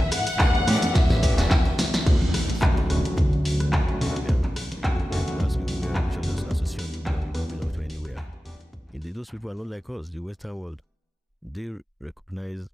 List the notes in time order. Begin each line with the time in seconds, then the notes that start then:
0.12 F#5, cross-stick, open hi-hat, muted conga, cabasa
0.26 closed hi-hat, tambourine, cabasa
0.39 E3 A3 B3 D4 G4, kick, clap, closed hi-hat, tambourine, high conga, cabasa
0.54 closed hi-hat, tambourine
0.67 A2 E3 A3 B3 D4 G4, cross-stick, open hi-hat, muted conga, cabasa
0.82 closed hi-hat, tambourine, high conga, cabasa
0.95 E5, kick, snare, closed hi-hat, tambourine, low conga, cabasa
1.10 A1, snare, closed hi-hat, tambourine, muted conga
1.22 A1 E3 A3 B3 D4 G4, kick, open hi-hat, cabasa
1.37 E1 E3 A3 B3 D4 F#4, snare, closed hi-hat, tambourine, high conga, cabasa
1.51 kick, snare, clap, closed hi-hat, tambourine, cabasa
1.65 closed hi-hat, tambourine, muted conga
1.79 snare, open hi-hat, high conga, cabasa
1.94 snare, closed hi-hat, tambourine, cabasa
2.06 D2, kick, closed hi-hat, crash, impact
2.22 closed hi-hat, muted conga, high conga
2.34 cross-stick, open hi-hat
2.50 closed hi-hat
2.61 D3 F#3 A3 C#4 F#4, kick, clap, closed hi-hat, high conga
2.77 closed hi-hat, muted conga
2.89 D1 D3 F#3 A3 C#4 F#4, cross-stick, open hi-hat
3.05 closed hi-hat, high conga
3.17 D2, kick, closed hi-hat, muted conga, low conga
3.33 closed hi-hat
3.45 open hi-hat
3.60 cross-stick, closed hi-hat, high conga
3.73 kick, clap, closed hi-hat, muted conga
3.87 D3 F#3 A3 C#4 F#4, closed hi-hat
4.01 B1 D3 A3 B3 C#4 F#4, open hi-hat, high conga
4.16 closed hi-hat, muted conga
4.29 B1, kick, closed hi-hat
4.43 clap, closed hi-hat, high conga
4.56 cross-stick, open hi-hat
4.72 closed hi-hat, muted conga
4.84 D3 A3 B3 C#4 F#4, kick, clap, closed hi-hat, high conga
5.00 closed hi-hat
5.11 F#1 D3 A3 B3 C#4 F#4, open hi-hat, muted conga
5.27 closed hi-hat, high conga
5.40 kick, closed hi-hat, low conga
5.55 B1, closed hi-hat
5.68 open hi-hat, muted conga
5.82 D3 A3 B3 C#4 F#4, closed hi-hat, high conga
5.95 kick, clap, closed hi-hat
6.11 closed hi-hat, muted conga
6.23 F#1, open hi-hat, high conga
6.37 E3 G3 B3 D4 G4, cross-stick, closed hi-hat
6.51 E1, kick, closed hi-hat
6.66 closed hi-hat, muted conga, high conga
6.79 cross-stick, open hi-hat
6.94 closed hi-hat
7.06 E3 G3 B3 D4 G4, kick, clap, closed hi-hat, muted conga, high conga
7.22 closed hi-hat
7.33 E2 E3 G3 B3 D4 G4, cross-stick, open hi-hat
7.49 closed hi-hat, high conga
7.62 E1, kick, closed hi-hat, muted conga, low conga
7.77 closed hi-hat
7.90 open hi-hat
8.05 cross-stick, closed hi-hat, muted conga, high conga
8.17 kick, clap, closed hi-hat
8.32 E3 G3 B3 D4 G4, closed hi-hat
8.45 E1 E3 G3 B3 D4 G4, open hi-hat, high conga
8.60 closed hi-hat, muted conga
8.73 A1, kick, closed hi-hat
8.88 clap, closed hi-hat, high conga
9.01 cross-stick, open hi-hat, muted conga
9.16 closed hi-hat
9.28 E3 A3 B3 D4 G4, kick, clap, closed hi-hat, high conga
9.44 closed hi-hat
9.56 A2 E3 A3 B3 D4 G4, open hi-hat, muted conga
9.71 closed hi-hat, high conga
9.84 kick, closed hi-hat, low conga
9.99 A1, closed hi-hat, muted conga
10.12 A1, kick, open hi-hat
10.27 E3 A3 B3 D4 G4, closed hi-hat, high conga
10.40 kick, clap, closed hi-hat
10.55 A2, closed hi-hat, muted conga
10.68 E2, open hi-hat, high conga
10.82 E3 A3 B3 D4 G4, cross-stick, closed hi-hat